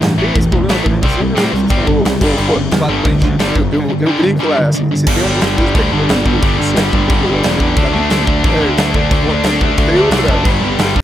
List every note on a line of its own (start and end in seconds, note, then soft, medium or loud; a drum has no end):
0.00 0.12 G2 medium
0.00 0.16 A2 medium
0.00 0.17 E3 medium
0.00 snare loud
0.00 crash medium
0.18 0.29 A1 medium
0.18 0.34 A2 medium
0.18 0.34 E3 medium
0.18 0.34 A3 loud
0.35 0.46 E1 medium
0.35 0.50 A2 medium
0.35 0.51 E3 medium
0.35 kick loud
0.35 crash medium
0.52 0.63 E1 loud
0.52 0.67 A2 medium
0.52 0.68 E3 medium
0.52 kick medium
0.68 0.79 A1 medium
0.68 0.84 A2 loud
0.68 0.85 E3 loud
0.68 0.85 A3 loud
0.68 snare loud
0.68 crash medium
0.86 0.97 A1 medium
0.86 1.01 A2 medium
0.86 1.01 E3 medium
0.86 kick medium
1.03 1.14 C2 medium
1.03 1.19 C3 medium
1.03 1.19 G3 loud
1.03 1.19 C4 loud
1.03 kick loud
1.03 crash medium
1.20 1.31 C2 medium
1.20 1.34 C3 medium
1.20 1.35 G3 medium
1.35 1.47 A2 medium
1.35 1.51 C3 loud
1.35 1.51 G3 loud
1.35 1.52 C4 medium
1.35 snare loud
1.35 crash medium
1.52 1.64 C2 medium
1.52 1.68 C3 medium
1.52 1.68 G3 medium
1.70 1.81 G1 loud
1.70 1.86 C3 loud
1.70 1.86 G3 loud
1.70 1.86 C4 medium
1.70 kick loud
1.70 crash medium
1.87 1.98 G1 medium
1.87 2.02 C3 medium
1.87 2.02 G3 medium
1.87 kick medium
2.05 2.15 C2 medium
2.05 2.20 C3 medium
2.05 2.20 G3 medium
2.05 snare loud
2.05 crash medium
2.21 2.32 G1 medium
2.21 2.37 G2 loud
2.21 2.37 D3 loud
2.21 2.37 G3 loud
2.21 kick loud
2.21 crash loud
2.38 2.49 G1 medium
2.38 2.54 G2 medium
2.38 2.54 D3 medium
2.38 2.54 G3 loud
2.38 crash medium
2.56 2.66 G1 medium
2.56 2.71 G2 medium
2.56 2.71 D3 medium
2.71 2.83 E2 loud
2.71 2.87 G2 medium
2.71 2.87 D3 medium
2.71 snare loud
2.71 crash medium
2.88 2.99 G1 loud
2.88 3.04 G2 medium
2.88 3.04 D3 loud
2.88 3.05 G3 loud
3.05 3.16 D2 loud
3.05 3.21 G2 medium
3.05 3.21 D3 medium
3.05 kick loud
3.05 crash medium
3.22 3.33 D2 loud
3.22 3.38 G2 medium
3.22 3.38 D3 medium
3.22 kick medium
3.38 3.49 G1 medium
3.38 3.55 G2 loud
3.38 3.55 D3 loud
3.38 3.55 G3 loud
3.38 snare loud
3.38 crash medium
3.55 3.67 G1 medium
3.55 3.71 G2 medium
3.55 3.72 D3 medium
3.55 kick medium
3.74 3.88 G2 medium
3.74 3.88 D3 medium
3.90 4.05 G2 medium
3.90 4.05 D3 medium
4.06 4.22 G2 medium
4.06 4.22 D3 medium
4.06 4.23 G3 loud
4.23 4.38 G2 medium
4.23 4.39 D3 medium
4.39 4.55 G2 medium
4.39 4.56 D3 medium
4.39 4.56 G3 loud
4.57 4.72 G2 medium
4.57 4.72 D3 medium
4.75 4.89 G2 medium
4.75 4.89 D3 loud
4.91 5.05 G2 medium
4.91 5.06 D3 medium
5.07 5.22 G1 medium
5.07 5.25 G2 loud
5.07 5.23 D3 loud
5.07 5.24 G3 loud
5.07 kick loud
5.07 crash loud
5.07 crash medium
5.24 5.39 G1 medium
5.24 5.40 G2 medium
5.24 5.40 D3 medium
5.24 5.41 G3 loud
5.41 5.56 G1 medium
5.41 5.57 G2 medium
5.41 5.56 D3 medium
5.41 5.57 G3 loud
5.41 snare loud
5.41 crash medium
5.57 5.73 G1 loud
5.57 5.73 G2 medium
5.57 5.74 D3 medium
5.57 5.74 G3 loud
5.57 kick loud
5.75 5.90 D2 medium
5.75 5.92 G2 medium
5.75 5.92 D3 loud
5.75 5.92 G3 loud
5.75 kick loud
5.75 crash medium
5.92 6.06 G1 loud
5.92 6.08 G2 medium
5.92 6.08 D3 medium
5.92 6.09 G3 loud
6.09 6.38 G1 medium
6.09 6.26 G2 medium
6.09 6.26 D3 loud
6.09 6.25 G3 loud
6.09 snare loud
6.09 crash medium
6.26 6.41 G2 medium
6.26 6.42 D3 medium
6.26 6.42 G3 loud
6.26 kick medium
6.42 6.57 G1 medium
6.42 6.58 G2 medium
6.42 6.57 D3 loud
6.42 6.57 G3 loud
6.42 kick loud
6.42 crash medium
6.58 6.74 G1 medium
6.58 6.74 G2 medium
6.58 6.75 D3 medium
6.58 6.75 G3 loud
6.75 6.91 G1 medium
6.75 6.93 G2 medium
6.75 6.92 D3 medium
6.75 6.93 G3 loud
6.75 snare loud
6.75 crash medium
6.93 7.08 G1 medium
6.93 7.08 G2 medium
6.93 7.09 D3 medium
6.93 7.10 G3 medium
6.93 kick medium
7.10 7.24 G1 loud
7.10 7.25 G2 loud
7.10 7.25 D3 loud
7.10 7.25 G3 loud
7.10 kick loud
7.10 crash medium
7.26 7.41 G1 loud
7.26 7.42 G2 medium
7.26 7.43 D3 medium
7.26 7.43 G3 loud
7.43 7.58 E1 medium
7.43 7.60 G2 medium
7.43 7.60 D3 loud
7.43 7.59 G3 loud
7.43 snare loud
7.43 crash medium
7.60 7.75 E2 medium
7.60 7.76 G2 medium
7.60 7.76 D3 medium
7.60 7.76 G3 loud
7.60 kick medium
7.76 7.91 D2 medium
7.76 7.94 D3 loud
7.76 7.94 A3 loud
7.76 7.93 D4 loud
7.76 kick loud
7.76 crash medium
7.93 8.09 D2 medium
7.93 8.10 D3 medium
7.93 8.10 A3 medium
7.93 8.11 D4 loud
8.10 8.25 D2 loud
8.10 8.27 D3 medium
8.10 8.27 A3 medium
8.10 8.26 D4 loud
8.10 snare loud
8.10 crash medium
8.26 8.42 D2 loud
8.26 8.43 D3 medium
8.26 8.43 A3 medium
8.26 8.45 D4 loud
8.26 kick medium
8.44 8.59 A1 loud
8.44 8.60 D3 loud
8.44 8.59 A3 loud
8.44 8.61 D4 loud
8.44 kick loud
8.44 crash medium
8.61 8.76 D2 loud
8.61 8.78 D3 medium
8.61 8.78 A3 medium
8.61 8.79 D4 loud
8.77 9.07 D2 medium
8.77 8.95 D3 medium
8.77 8.95 A3 loud
8.77 8.95 D4 loud
8.77 snare loud
8.77 crash medium
8.94 9.11 D3 medium
8.94 9.12 A3 medium
8.94 9.13 D4 loud
8.94 kick medium
9.11 9.26 D2 medium
9.11 9.29 D3 loud
9.11 9.28 A3 loud
9.11 9.29 D4 loud
9.11 kick loud
9.11 crash medium
9.28 9.42 D2 medium
9.28 9.45 D3 medium
9.28 9.45 A3 medium
9.28 9.46 D4 loud
9.44 9.59 D2 medium
9.44 9.61 D3 medium
9.44 9.61 A3 medium
9.44 9.61 D4 loud
9.44 snare loud
9.44 crash medium
9.61 9.76 D2 loud
9.61 9.77 D3 medium
9.61 9.77 A3 medium
9.61 9.79 D4 medium
9.61 kick medium
9.78 9.93 D2 loud
9.78 9.96 D3 medium
9.78 9.97 A3 loud
9.78 9.96 D4 loud
9.78 kick loud
9.78 crash medium
9.94 10.09 D2 loud
9.94 10.12 D3 medium
9.94 10.12 A3 medium
9.94 10.13 D4 loud
10.10 10.25 C2 medium
10.10 10.30 D3 medium
10.10 10.30 A3 medium
10.10 10.31 D4 loud
10.10 snare loud
10.10 crash medium
10.28 10.43 F#1 medium
10.28 10.44 D3 medium
10.28 10.46 A3 medium
10.28 11.00 D4 medium
10.28 kick medium
10.45 10.60 G1 medium
10.45 10.63 G2 loud
10.45 10.62 D3 loud
10.45 10.63 G3 loud
10.45 kick loud
10.45 crash medium
10.61 10.76 G1 medium
10.61 10.79 G2 medium
10.61 10.78 D3 medium
10.61 10.79 G3 loud
10.79 10.94 G1 medium
10.79 10.96 G2 medium
10.79 10.95 D3 medium
10.79 10.95 G3 medium
10.79 snare loud
10.79 crash medium
10.96 11.00 G1 loud
10.96 11.00 G2 medium
10.96 11.00 D3 medium
10.96 11.00 G3 medium
10.96 kick medium